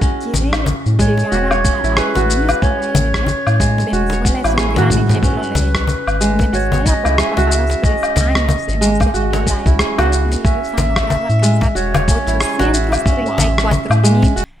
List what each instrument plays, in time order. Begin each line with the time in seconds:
Already playing: kora E4 F#4 G#4
0.01 kora C#4, kick, shaker
0.21 shaker
0.34 analog synth bass A1, cajon bass, cajon slap, shaker
0.53 cross-stick, low woodblock, shaker
0.66 cajon bass, shaker
0.86 analog synth bass A2, shaker
0.99 kora G#3, clarinet C#5, kick, shaker
1.17 cajon slap, shaker
1.32 analog synth bass E1, kora F#4, shaker
1.51 kora C#5, low woodblock, shaker
1.64 kora C#4, kick, shaker
1.84 analog synth bass A1, kora E4, shaker
1.97 kora G#4, clarinet B4, cross-stick, shaker
2.15 analog synth bass A1, kora F#4, cajon slap, shaker
2.30 shaker
2.49 cajon slap, low woodblock, shaker
2.62 kora C#4, clarinet C#5, kick, shaker
2.82 shaker
2.95 analog synth bass A1, cajon bass, cajon slap, shaker
3.14 kick, cross-stick, shaker
3.27 cajon bass, shaker
3.47 analog synth bass A2, low woodblock, shaker
3.60 kora G#3, kick, shaker
3.78 cajon slap, shaker
3.92 analog synth bass E1, kora F#4, shaker
4.10 kora C#5, cajon slap, shaker
4.25 kora C#4, kick, shaker
4.44 analog synth bass A1, kora E4, low woodblock, shaker
4.58 kora G#4, cross-stick, shaker
4.76 analog synth bass A2, kora F#4, cajon slap, high tom, shaker
4.90 kick, mid tom, shaker
5.09 cajon slap, mid tom, shaker
5.23 kora C#4, clarinet B4, kick, shaker
5.43 shaker
5.55 analog synth bass C#2, cajon bass, cajon slap, shaker
5.74 kick, cross-stick, shaker
5.87 cajon bass, shaker
6.07 analog synth bass G#1, low woodblock, shaker
6.21 kora G#3, shaker
6.39 kick, cajon slap, shaker
6.53 analog synth bass G#1, kora F#4, clarinet C#5, shaker
6.72 kora C#5, cajon bass, shaker
6.86 kora C#4, clarinet D#5, kick, shaker
7.05 analog synth bass C#2, kora E4, low woodblock, shaker
7.18 kora G#4, clarinet E5, cross-stick, shaker
7.37 analog synth bass C#2, kora F#4, cajon slap, shaker
7.52 shaker
7.70 cajon slap, shaker
7.84 kora C#4, clarinet D#5, kick, shaker
8.03 low woodblock, shaker
8.16 analog synth bass C#2, cajon bass, cajon slap, shaker
8.35 cross-stick, shaker
8.49 cajon bass, shaker
8.68 analog synth bass G#1, shaker
8.81 kora G#3, shaker
9.00 kick, cajon slap, low woodblock, shaker
9.14 analog synth bass G#1, kora F#4, shaker
9.33 kora C#5, cajon slap, shaker
9.47 kora C#4, kick, shaker
9.66 analog synth bass C#2, kora E4, kick, shaker
9.79 kora G#4, cross-stick, shaker
9.98 analog synth bass C#2, kora F#4, cajon slap, low woodblock, shaker
10.13 shaker
10.32 cajon slap, shaker
10.44 kora C#4, clarinet E5, kick, shaker
10.65 shaker
10.78 analog synth bass A1, cajon bass, cajon slap, shaker
10.96 kick, cross-stick, low woodblock, shaker
11.10 cajon bass, shaker
11.29 analog synth bass A2, shaker
11.42 kora G#3, shaker
11.61 kick, cajon slap, shaker
11.75 analog synth bass E1, kora F#4, clarinet C#5, shaker
11.94 kora C#5, cajon bass, low woodblock, shaker
12.08 kora C#4, kick, shaker
12.27 analog synth bass A1, kora E4, shaker
12.41 kora G#4, cross-stick, shaker
12.59 analog synth bass A1, kora F#4, cajon slap, shaker
12.74 clarinet E5, shaker
12.92 cajon slap, low woodblock, shaker
13.06 kora C#4, kick, shaker
13.26 shaker
13.38 analog synth bass A1, cajon bass, cajon slap, shaker
13.58 cross-stick, shaker
13.71 cajon bass, shaker
13.90 analog synth bass A2, low woodblock, shaker
14.03 kora G#3, shaker
14.22 kick, cajon slap, shaker
14.36 analog synth bass E1, kora F#4, shaker